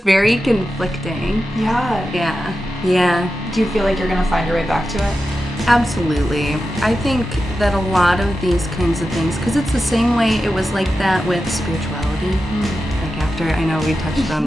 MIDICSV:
0, 0, Header, 1, 5, 480
1, 0, Start_track
1, 0, Key_signature, 4, "minor"
1, 0, Tempo, 587659
1, 218, Time_signature, 4, 2, 24, 8
1, 11705, End_track
2, 0, Start_track
2, 0, Title_t, "Distorted electric guitar"
2, 0, Program_c, 0, 30
2, 205, Note_on_c, 0, 37, 82
2, 219, Note_on_c, 0, 44, 91
2, 233, Note_on_c, 0, 49, 82
2, 929, Note_off_c, 0, 44, 0
2, 932, Note_off_c, 0, 49, 0
2, 935, Note_on_c, 0, 49, 81
2, 951, Note_on_c, 0, 44, 76
2, 962, Note_off_c, 0, 37, 0
2, 965, Note_on_c, 0, 37, 68
2, 1656, Note_off_c, 0, 44, 0
2, 1659, Note_off_c, 0, 37, 0
2, 1662, Note_on_c, 0, 37, 77
2, 1677, Note_on_c, 0, 44, 70
2, 1685, Note_off_c, 0, 49, 0
2, 1688, Note_on_c, 0, 49, 84
2, 2136, Note_off_c, 0, 37, 0
2, 2140, Note_off_c, 0, 44, 0
2, 2140, Note_on_c, 0, 37, 84
2, 2157, Note_on_c, 0, 44, 87
2, 2169, Note_off_c, 0, 49, 0
2, 2172, Note_on_c, 0, 49, 88
2, 2852, Note_off_c, 0, 37, 0
2, 2858, Note_off_c, 0, 49, 0
2, 2861, Note_off_c, 0, 44, 0
2, 2867, Note_on_c, 0, 49, 86
2, 2883, Note_on_c, 0, 44, 82
2, 2893, Note_on_c, 0, 37, 71
2, 3577, Note_off_c, 0, 49, 0
2, 3579, Note_off_c, 0, 37, 0
2, 3584, Note_off_c, 0, 44, 0
2, 3589, Note_on_c, 0, 37, 74
2, 3603, Note_on_c, 0, 44, 76
2, 3618, Note_on_c, 0, 49, 86
2, 4052, Note_off_c, 0, 37, 0
2, 4062, Note_on_c, 0, 37, 88
2, 4064, Note_off_c, 0, 44, 0
2, 4072, Note_off_c, 0, 49, 0
2, 4080, Note_on_c, 0, 44, 93
2, 4092, Note_on_c, 0, 49, 88
2, 4780, Note_off_c, 0, 49, 0
2, 4782, Note_off_c, 0, 44, 0
2, 4783, Note_on_c, 0, 49, 84
2, 4799, Note_on_c, 0, 44, 79
2, 4810, Note_off_c, 0, 37, 0
2, 4813, Note_on_c, 0, 37, 73
2, 5500, Note_off_c, 0, 37, 0
2, 5501, Note_off_c, 0, 44, 0
2, 5503, Note_on_c, 0, 37, 83
2, 5520, Note_on_c, 0, 44, 93
2, 5529, Note_off_c, 0, 49, 0
2, 5532, Note_on_c, 0, 49, 92
2, 5980, Note_off_c, 0, 37, 0
2, 5981, Note_off_c, 0, 44, 0
2, 5984, Note_on_c, 0, 37, 89
2, 6000, Note_on_c, 0, 44, 87
2, 6010, Note_off_c, 0, 49, 0
2, 6013, Note_on_c, 0, 49, 97
2, 6697, Note_off_c, 0, 49, 0
2, 6700, Note_on_c, 0, 49, 96
2, 6701, Note_off_c, 0, 44, 0
2, 6717, Note_on_c, 0, 44, 81
2, 6727, Note_off_c, 0, 37, 0
2, 6730, Note_on_c, 0, 37, 76
2, 7416, Note_off_c, 0, 37, 0
2, 7419, Note_off_c, 0, 44, 0
2, 7419, Note_on_c, 0, 37, 83
2, 7435, Note_on_c, 0, 44, 90
2, 7444, Note_off_c, 0, 49, 0
2, 7447, Note_on_c, 0, 49, 82
2, 7897, Note_off_c, 0, 37, 0
2, 7897, Note_off_c, 0, 44, 0
2, 7900, Note_on_c, 0, 37, 82
2, 7918, Note_on_c, 0, 44, 91
2, 7925, Note_off_c, 0, 49, 0
2, 7929, Note_on_c, 0, 49, 99
2, 8618, Note_off_c, 0, 44, 0
2, 8623, Note_off_c, 0, 49, 0
2, 8627, Note_on_c, 0, 49, 86
2, 8642, Note_on_c, 0, 44, 88
2, 8651, Note_off_c, 0, 37, 0
2, 8654, Note_on_c, 0, 37, 83
2, 9339, Note_off_c, 0, 37, 0
2, 9339, Note_off_c, 0, 44, 0
2, 9342, Note_on_c, 0, 37, 86
2, 9358, Note_on_c, 0, 44, 81
2, 9366, Note_off_c, 0, 49, 0
2, 9369, Note_on_c, 0, 49, 90
2, 9817, Note_off_c, 0, 44, 0
2, 9820, Note_off_c, 0, 37, 0
2, 9823, Note_on_c, 0, 37, 93
2, 9838, Note_on_c, 0, 44, 92
2, 9847, Note_off_c, 0, 49, 0
2, 9850, Note_on_c, 0, 49, 92
2, 10536, Note_off_c, 0, 44, 0
2, 10536, Note_off_c, 0, 49, 0
2, 10539, Note_on_c, 0, 49, 96
2, 10553, Note_on_c, 0, 44, 91
2, 10564, Note_off_c, 0, 37, 0
2, 10567, Note_on_c, 0, 37, 78
2, 11253, Note_off_c, 0, 37, 0
2, 11253, Note_off_c, 0, 44, 0
2, 11256, Note_on_c, 0, 37, 82
2, 11270, Note_on_c, 0, 44, 88
2, 11282, Note_off_c, 0, 49, 0
2, 11285, Note_on_c, 0, 49, 92
2, 11705, Note_off_c, 0, 37, 0
2, 11705, Note_off_c, 0, 44, 0
2, 11705, Note_off_c, 0, 49, 0
2, 11705, End_track
3, 0, Start_track
3, 0, Title_t, "Distorted electric guitar"
3, 0, Program_c, 1, 30
3, 5268, Note_on_c, 1, 49, 90
3, 5283, Note_on_c, 1, 44, 75
3, 5299, Note_on_c, 1, 37, 72
3, 5503, Note_off_c, 1, 44, 0
3, 5504, Note_off_c, 1, 37, 0
3, 5534, Note_off_c, 1, 49, 0
3, 7179, Note_on_c, 1, 49, 89
3, 7197, Note_on_c, 1, 44, 71
3, 7212, Note_on_c, 1, 37, 74
3, 7417, Note_off_c, 1, 37, 0
3, 7419, Note_off_c, 1, 44, 0
3, 7445, Note_off_c, 1, 49, 0
3, 9101, Note_on_c, 1, 49, 84
3, 9119, Note_on_c, 1, 44, 85
3, 9132, Note_on_c, 1, 37, 79
3, 9338, Note_off_c, 1, 44, 0
3, 9347, Note_off_c, 1, 37, 0
3, 9377, Note_off_c, 1, 49, 0
3, 11029, Note_on_c, 1, 49, 96
3, 11043, Note_on_c, 1, 44, 79
3, 11055, Note_on_c, 1, 37, 67
3, 11258, Note_off_c, 1, 37, 0
3, 11258, Note_off_c, 1, 44, 0
3, 11290, Note_off_c, 1, 49, 0
3, 11705, End_track
4, 0, Start_track
4, 0, Title_t, "Picked electric bass"
4, 0, Program_c, 2, 34
4, 4074, Note_on_c, 2, 25, 91
4, 4418, Note_off_c, 2, 25, 0
4, 4562, Note_on_c, 2, 28, 94
4, 4903, Note_off_c, 2, 28, 0
4, 5034, Note_on_c, 2, 32, 99
4, 5206, Note_off_c, 2, 32, 0
4, 5272, Note_on_c, 2, 32, 91
4, 5444, Note_off_c, 2, 32, 0
4, 5509, Note_on_c, 2, 28, 89
4, 5854, Note_off_c, 2, 28, 0
4, 5998, Note_on_c, 2, 25, 93
4, 6340, Note_off_c, 2, 25, 0
4, 6471, Note_on_c, 2, 28, 99
4, 6815, Note_off_c, 2, 28, 0
4, 6953, Note_on_c, 2, 32, 98
4, 7124, Note_off_c, 2, 32, 0
4, 7190, Note_on_c, 2, 32, 85
4, 7362, Note_off_c, 2, 32, 0
4, 7426, Note_on_c, 2, 28, 79
4, 7770, Note_off_c, 2, 28, 0
4, 7911, Note_on_c, 2, 25, 100
4, 8254, Note_off_c, 2, 25, 0
4, 8395, Note_on_c, 2, 28, 97
4, 8736, Note_off_c, 2, 28, 0
4, 8868, Note_on_c, 2, 32, 97
4, 9039, Note_off_c, 2, 32, 0
4, 9110, Note_on_c, 2, 32, 98
4, 9281, Note_off_c, 2, 32, 0
4, 9353, Note_on_c, 2, 28, 93
4, 9694, Note_off_c, 2, 28, 0
4, 9828, Note_on_c, 2, 25, 89
4, 10170, Note_off_c, 2, 25, 0
4, 10305, Note_on_c, 2, 28, 90
4, 10648, Note_off_c, 2, 28, 0
4, 10786, Note_on_c, 2, 32, 96
4, 10957, Note_off_c, 2, 32, 0
4, 11026, Note_on_c, 2, 32, 96
4, 11196, Note_off_c, 2, 32, 0
4, 11275, Note_on_c, 2, 28, 85
4, 11614, Note_off_c, 2, 28, 0
4, 11705, End_track
5, 0, Start_track
5, 0, Title_t, "Drums"
5, 4071, Note_on_c, 9, 49, 120
5, 4074, Note_on_c, 9, 36, 120
5, 4152, Note_off_c, 9, 49, 0
5, 4155, Note_off_c, 9, 36, 0
5, 4313, Note_on_c, 9, 46, 63
5, 4395, Note_off_c, 9, 46, 0
5, 4551, Note_on_c, 9, 46, 83
5, 4570, Note_on_c, 9, 38, 112
5, 4632, Note_off_c, 9, 46, 0
5, 4651, Note_off_c, 9, 38, 0
5, 4794, Note_on_c, 9, 46, 54
5, 4876, Note_off_c, 9, 46, 0
5, 5036, Note_on_c, 9, 36, 106
5, 5036, Note_on_c, 9, 46, 84
5, 5117, Note_off_c, 9, 36, 0
5, 5117, Note_off_c, 9, 46, 0
5, 5276, Note_on_c, 9, 46, 64
5, 5357, Note_off_c, 9, 46, 0
5, 5515, Note_on_c, 9, 46, 79
5, 5534, Note_on_c, 9, 38, 106
5, 5597, Note_off_c, 9, 46, 0
5, 5616, Note_off_c, 9, 38, 0
5, 5755, Note_on_c, 9, 46, 63
5, 5837, Note_off_c, 9, 46, 0
5, 5997, Note_on_c, 9, 36, 114
5, 5999, Note_on_c, 9, 46, 87
5, 6078, Note_off_c, 9, 36, 0
5, 6081, Note_off_c, 9, 46, 0
5, 6236, Note_on_c, 9, 36, 75
5, 6244, Note_on_c, 9, 46, 61
5, 6318, Note_off_c, 9, 36, 0
5, 6325, Note_off_c, 9, 46, 0
5, 6477, Note_on_c, 9, 46, 70
5, 6496, Note_on_c, 9, 38, 93
5, 6559, Note_off_c, 9, 46, 0
5, 6578, Note_off_c, 9, 38, 0
5, 6713, Note_on_c, 9, 46, 53
5, 6714, Note_on_c, 9, 36, 72
5, 6795, Note_off_c, 9, 46, 0
5, 6796, Note_off_c, 9, 36, 0
5, 6953, Note_on_c, 9, 46, 80
5, 6954, Note_on_c, 9, 36, 116
5, 7035, Note_off_c, 9, 36, 0
5, 7035, Note_off_c, 9, 46, 0
5, 7192, Note_on_c, 9, 36, 82
5, 7192, Note_on_c, 9, 46, 57
5, 7274, Note_off_c, 9, 36, 0
5, 7274, Note_off_c, 9, 46, 0
5, 7433, Note_on_c, 9, 46, 69
5, 7451, Note_on_c, 9, 38, 106
5, 7514, Note_off_c, 9, 46, 0
5, 7533, Note_off_c, 9, 38, 0
5, 7670, Note_on_c, 9, 46, 61
5, 7752, Note_off_c, 9, 46, 0
5, 7908, Note_on_c, 9, 49, 102
5, 7909, Note_on_c, 9, 36, 120
5, 7990, Note_off_c, 9, 49, 0
5, 7991, Note_off_c, 9, 36, 0
5, 8149, Note_on_c, 9, 46, 59
5, 8231, Note_off_c, 9, 46, 0
5, 8395, Note_on_c, 9, 46, 72
5, 8413, Note_on_c, 9, 38, 103
5, 8476, Note_off_c, 9, 46, 0
5, 8495, Note_off_c, 9, 38, 0
5, 8635, Note_on_c, 9, 46, 55
5, 8716, Note_off_c, 9, 46, 0
5, 8869, Note_on_c, 9, 36, 115
5, 8869, Note_on_c, 9, 46, 78
5, 8951, Note_off_c, 9, 36, 0
5, 8951, Note_off_c, 9, 46, 0
5, 9107, Note_on_c, 9, 46, 61
5, 9189, Note_off_c, 9, 46, 0
5, 9350, Note_on_c, 9, 46, 81
5, 9368, Note_on_c, 9, 38, 115
5, 9431, Note_off_c, 9, 46, 0
5, 9450, Note_off_c, 9, 38, 0
5, 9588, Note_on_c, 9, 46, 64
5, 9670, Note_off_c, 9, 46, 0
5, 9822, Note_on_c, 9, 46, 85
5, 9827, Note_on_c, 9, 36, 119
5, 9904, Note_off_c, 9, 46, 0
5, 9909, Note_off_c, 9, 36, 0
5, 10068, Note_on_c, 9, 36, 85
5, 10069, Note_on_c, 9, 46, 60
5, 10150, Note_off_c, 9, 36, 0
5, 10151, Note_off_c, 9, 46, 0
5, 10304, Note_on_c, 9, 46, 73
5, 10322, Note_on_c, 9, 38, 110
5, 10385, Note_off_c, 9, 46, 0
5, 10404, Note_off_c, 9, 38, 0
5, 10547, Note_on_c, 9, 36, 73
5, 10547, Note_on_c, 9, 46, 53
5, 10628, Note_off_c, 9, 36, 0
5, 10629, Note_off_c, 9, 46, 0
5, 10786, Note_on_c, 9, 36, 109
5, 10786, Note_on_c, 9, 46, 80
5, 10868, Note_off_c, 9, 36, 0
5, 10868, Note_off_c, 9, 46, 0
5, 11022, Note_on_c, 9, 46, 55
5, 11025, Note_on_c, 9, 36, 84
5, 11104, Note_off_c, 9, 46, 0
5, 11107, Note_off_c, 9, 36, 0
5, 11268, Note_on_c, 9, 46, 74
5, 11287, Note_on_c, 9, 38, 106
5, 11349, Note_off_c, 9, 46, 0
5, 11368, Note_off_c, 9, 38, 0
5, 11506, Note_on_c, 9, 46, 58
5, 11588, Note_off_c, 9, 46, 0
5, 11705, End_track
0, 0, End_of_file